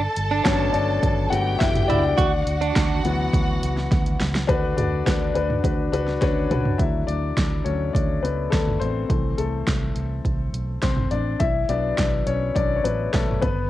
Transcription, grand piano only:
0.44 F#3 A3 B3 C#4 C#5
0.72 D4 D5
1.30 F#3 A3 B3 F#4 F#5
1.59 E4 E5
1.88 D4 D5
3.04 E3 F#3 B3
4.47 D3 D4 F#4 B4
4.76 D4 F#4 D5
5.06 D4 F#4 B4
5.34 D4 F#4 B4
5.63 D4 F#4 B4
5.92 D4 F#4 B4
6.21 C#4 D4 F#4 B4 C#5
6.50 D4 F#4 B4 D5
6.78 F#3 A3 D4 E4 E5
7.07 D4 D5
7.64 F#3 A3 C#4 D4 C#5
7.93 D4 D5
8.23 B3 B4
8.50 A3 A4
8.80 C4 C5
9.09 E3 A3 C4
9.38 A3 A4
10.82 C4 C5
11.11 D4 D5
11.40 E4 E5
11.69 F#3 B3 D4 D5
12.27 C#4 C#5
12.55 D4 D5
12.76 C#5
12.84 F#3 B3 D4 B4
13.13 A3 A4
13.42 B3 B4

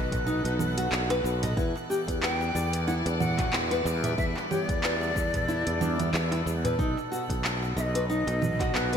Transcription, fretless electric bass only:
Already playing: B1
0.45 B1
0.92 B1
1.24 B1
1.57 E2
2.08 E2
2.55 E2
3.06 E2
3.53 E2
3.85 E2
4.18 E2
4.69 E2
5.16 E2
5.67 E2
6.13 E2
6.46 E2
6.79 B1
7.30 B1
7.76 B1
8.27 B1
8.74 B1

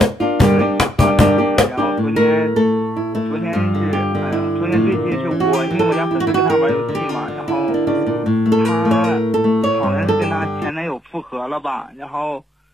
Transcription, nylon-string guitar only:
0.00 muted nylon-string guitar stroke
0.20 A#3 D4 F4
0.40 G2 D3 G3 A#3 D4 G4
0.59 G3 A#3 D4 G4
0.79 muted nylon-string guitar stroke
0.98 G3 A#3 D4 G4
1.18 G2 D3 G3 A#3 D4 G4
1.38 G3 A#3 D4 G4
1.58 muted nylon-string guitar stroke
1.77 G3 A#3 D4 G4
1.97 A2
2.16 A3 A#4
2.56 A3 A4
2.96 E4
3.15 A3 E4
3.53 G2 F4
3.75 D3
3.93 G4
4.15 D3
4.32 E4
4.72 A2 F4
4.92 A#2
5.12 C3
5.31 E3
5.40 F#4
5.53 G4
5.71 E3
5.79 A4
5.92 G4
6.11 E4
6.20 F#4
6.27 E3 E4
6.34 F#4
6.50 A#4
6.69 A#2
6.89 D3
6.95 G4
7.09 F4
7.28 D3
7.48 E4
7.68 A#3
7.74 D4
7.87 C#3 D4
8.06 A#2
8.26 A2
8.46 A3
8.52 A4
8.65 A#4
8.85 A3
8.91 C#5
9.04 A#4
9.34 A4
9.44 A3
9.64 C#5
9.83 G2
10.03 D3
10.09 A4
10.22 G4
10.42 D3
10.62 F4

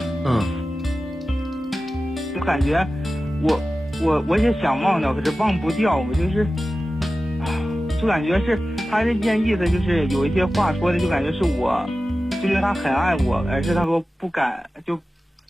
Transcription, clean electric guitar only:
Already playing: E3 C4 D4 G4
0.40 C4
0.84 D4
1.29 C4
1.73 G4
2.17 D4
2.61 D3
3.05 A3
3.49 D4
3.93 A3
4.37 D4
4.81 A3
5.25 F#4
5.69 D4
6.13 D#3
6.57 A#3
7.02 D#4
7.46 A#3
7.89 D#4
8.34 A#3
8.78 G4
9.22 D#4
9.67 G3
10.10 B3
10.55 D4
10.99 B3
11.43 D4
11.88 B3
12.32 E4
12.54 F#4
12.75 D4
13.20 G3
13.64 B3

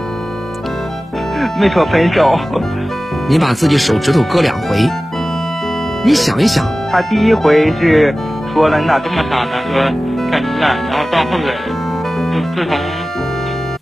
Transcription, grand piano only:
Already playing: A1 A2 F3 C4 D4 A4
0.63 C2 C3 E3 A3 C4 A4
1.12 C2 C3 E3 A3 C4 A4
1.62 D2 D3 A3 C4 F#4
1.86 A1 A2 D3 A3 C4
1.90 F#4
2.61 G1 G2 D3 G3 B3 F4
3.11 D2 D3 G3 B3 F4
3.61 F#2 D3 F#3 A3 C4 F#4
3.85 F#2 D3 F#3 A3 C4 F#4
4.61 E2 E3 A3 C4 A4
5.12 E2 E3 A3 C4 A4
5.61 E2 E3 G#3 B3 G#4
5.85 B1 B2 E3 G#3 B3
5.89 G#4
6.45 F#1
6.51 G1
6.58 G#1
6.63 A1 A2 E3 A3 C4 G4
7.15 E1 E2 E3 A3 C4 G4
7.64 A1 A2 D3 A3 C4 F4
7.88 A1 A2 D3 A3 C4
7.92 F4
8.65 G1 G2 D3 A3 B3 G4
9.15 D2 D3 A3 B3 G4
9.65 E2 E3 G#3 B3 G#4
9.87 B1 B2 E3 G#3 B3
9.91 G#4
10.65 D#2 D#3 A3 B3 F#4
11.15 D#2 D#3 A3 B3 F#4
11.66 E2 E3 A3 C4 A4
11.90 E2 E3 A3 C4 A4
12.16 E2 E3 B3 D4 G#4
12.66 F2 F3 C4 D4 A4
13.15 C2 C3 F3 C4 D4
13.19 A4

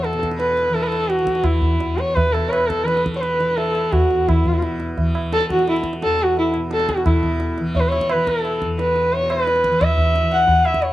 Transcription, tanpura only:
Already playing: E2 B2 E3
0.14 B2
0.69 E3
1.22 E3
1.75 E2
2.28 B2
2.83 E3
3.38 E3
3.92 E2
4.44 B2
4.98 E3
5.51 E3
6.04 E2
6.56 B2
7.07 B2
7.59 E3
8.13 E3
8.64 E2
9.17 B2
9.70 E3
10.21 E3
10.73 E2

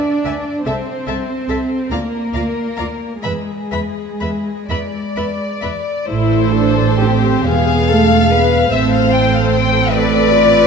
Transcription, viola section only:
0.24 B4 E5
0.66 A4 E5
1.07 A4 E5
1.48 A4 E5
1.91 F4 D5
2.33 F4 D5
2.78 F4 D5
3.24 B4
3.71 B4
4.21 B4
4.69 B4
5.16 B4
5.62 B4
6.08 E4 A4
6.55 D4
7.01 C4
7.46 B3 G#4
7.91 A3
8.33 B3
8.73 C4 A4
9.93 A4
10.32 F4

